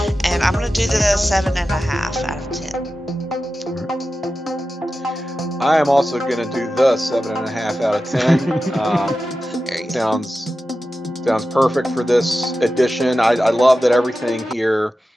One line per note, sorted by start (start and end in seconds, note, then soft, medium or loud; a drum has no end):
0.00 1.91 F3 medium
0.00 1.91 C4 medium
0.08 kick loud
0.08 closed hi-hat medium
0.08 ride medium
0.08 tambourine soft
0.20 0.28 C#2 medium
0.20 closed hi-hat medium
0.20 ride medium
0.20 tambourine soft
0.31 0.39 C#2 loud
0.31 0.42 C#3 medium
0.31 open hi-hat loud
0.31 ride medium
0.31 tambourine medium
0.43 0.51 C#2 medium
0.43 closed hi-hat medium
0.43 mid tom medium
0.43 ride medium
0.43 tambourine soft
0.54 0.58 G#3 loud
0.54 kick loud
0.54 closed hi-hat medium
0.54 ride medium
0.54 tambourine soft
0.66 0.74 C#2 medium
0.66 closed hi-hat medium
0.66 mid tom medium
0.66 ride medium
0.66 tambourine soft
0.77 0.85 C#2 loud
0.77 mid tom medium
0.77 open hi-hat medium
0.77 ride medium
0.77 tambourine medium
0.89 0.97 C#2 medium
0.89 0.99 C#3 medium
0.89 closed hi-hat medium
0.89 ride medium
0.89 tambourine soft
1.00 kick loud
1.00 closed hi-hat medium
1.00 ride medium
1.00 tambourine soft
1.12 1.20 C#2 medium
1.12 1.16 G#3 loud
1.12 closed hi-hat medium
1.12 ride medium
1.12 tambourine soft
1.23 1.32 C#2 loud
1.23 open hi-hat loud
1.23 ride medium
1.23 tambourine medium
1.35 1.43 C#2 loud
1.35 closed hi-hat medium
1.35 ride medium
1.35 tambourine soft
1.46 1.58 C#3 medium
1.46 kick loud
1.46 closed hi-hat medium
1.46 ride medium
1.46 tambourine soft
1.59 1.66 C#2 medium
1.59 closed hi-hat medium
1.59 high tom medium
1.59 ride medium
1.59 tambourine soft
1.69 1.78 C#2 loud
1.69 1.74 G#3 loud
1.69 open hi-hat medium
1.69 mid tom medium
1.69 ride medium
1.69 tambourine medium
1.82 1.89 C#2 medium
1.82 closed hi-hat medium
1.82 mid tom medium
1.82 ride medium
1.82 tambourine soft
1.92 9.30 F3 medium
1.92 2.04 F3 medium
1.92 9.30 C4 medium
1.92 tambourine soft
1.92 impact medium
2.05 tambourine soft
2.16 2.20 C4 loud
2.16 tambourine medium
2.28 tambourine soft
2.39 tambourine soft
2.51 2.61 F3 medium
2.51 tambourine soft
2.62 tambourine medium
2.74 2.78 C4 loud
2.74 tambourine soft
2.85 tambourine soft
3.08 3.19 F3 medium
3.08 tambourine medium
3.20 tambourine soft
3.31 3.35 C4 loud
3.31 tambourine soft
3.43 tambourine soft
3.54 tambourine medium
3.66 3.76 F3 medium
3.66 tambourine soft
3.77 tambourine soft
3.89 3.93 C4 loud
3.89 tambourine soft
4.00 tambourine medium
4.12 tambourine soft
4.23 4.34 F3 medium
4.23 tambourine soft
4.35 tambourine soft
4.46 4.51 C4 loud
4.46 tambourine medium
4.59 tambourine soft
4.69 tambourine soft
4.82 4.92 F3 medium
4.92 tambourine medium
5.05 5.09 C4 loud
5.05 tambourine soft
5.16 tambourine soft
5.28 tambourine soft
5.39 5.50 F3 medium
5.39 tambourine medium
5.51 tambourine soft
5.62 5.66 C4 loud
5.62 tambourine soft
5.62 riser medium
5.74 tambourine soft
5.85 tambourine medium
5.97 6.07 F3 medium
5.97 tambourine soft
6.08 tambourine soft
6.20 6.24 C4 loud
6.20 tambourine soft
6.31 tambourine medium
6.43 tambourine soft
6.54 6.65 F3 medium
6.54 tambourine soft
6.77 6.82 C4 loud
6.77 tambourine medium
6.89 tambourine soft
7.00 tambourine soft
7.12 7.22 F3 medium
7.12 tambourine soft
7.23 tambourine medium
7.35 7.40 C4 loud
7.35 tambourine soft
7.46 tambourine soft
7.59 tambourine soft
7.69 7.81 F3 medium
7.69 tambourine medium
7.82 tambourine soft
7.93 7.97 C4 loud
7.93 tambourine soft
8.05 tambourine soft
8.16 tambourine medium
8.28 8.38 F3 medium
8.28 tambourine soft
8.39 tambourine soft
8.51 8.55 C4 loud
8.62 tambourine medium
8.74 tambourine soft
8.85 8.96 F3 medium
8.85 tambourine soft
8.97 tambourine soft
9.08 9.12 C4 loud
9.08 tambourine medium
9.20 tambourine soft
9.31 14.53 F3 medium
9.31 9.42 F3 medium
9.31 14.53 C4 medium
9.31 closed hi-hat medium
9.31 riser medium
9.43 closed hi-hat medium
9.54 9.58 C4 loud
9.54 open hi-hat loud
9.66 closed hi-hat medium
9.77 closed hi-hat medium
9.89 9.99 F3 medium
9.89 closed hi-hat medium
10.00 open hi-hat medium
10.12 10.16 C4 loud
10.12 closed hi-hat medium
10.23 closed hi-hat medium
10.35 closed hi-hat medium
10.46 10.57 F3 medium
10.46 open hi-hat loud
10.59 closed hi-hat medium
10.69 10.74 C4 loud
10.69 closed hi-hat medium
10.82 closed hi-hat medium
10.92 open hi-hat medium
11.05 11.15 F3 medium
11.05 closed hi-hat medium
11.16 closed hi-hat medium
11.28 11.32 C4 loud
11.28 closed hi-hat medium
11.39 open hi-hat loud
11.51 closed hi-hat medium
11.62 11.73 F3 medium
11.62 closed hi-hat medium
11.74 closed hi-hat medium
11.85 11.89 C4 loud
11.85 open hi-hat loud
11.97 closed hi-hat medium
12.08 closed hi-hat medium
12.20 12.30 F3 medium
12.20 closed hi-hat medium
12.31 open hi-hat loud
12.43 12.47 C4 loud
12.43 closed hi-hat medium
12.54 closed hi-hat medium
12.66 closed hi-hat medium
12.77 12.88 F3 medium
12.77 open hi-hat medium
12.89 closed hi-hat medium
13.00 13.05 C4 medium
13.00 closed hi-hat medium
13.12 closed hi-hat medium
13.23 open hi-hat loud
13.36 13.45 F3 medium
13.36 closed hi-hat medium
13.46 closed hi-hat medium
13.59 13.63 C4 medium
13.59 closed hi-hat medium
13.69 open hi-hat loud
13.82 closed hi-hat medium
13.92 13.97 C4 loud
13.92 closed hi-hat medium
14.05 closed hi-hat medium
14.16 open hi-hat loud
14.28 14.38 F3 medium
14.28 closed hi-hat medium
14.39 closed hi-hat medium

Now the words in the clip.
and I'm gonna do the seven and a half out of ten. All right. I am also going to do the seven and a half out of ten. Um, There you go. sounds sounds perfect for this edition. I, I love that everything here,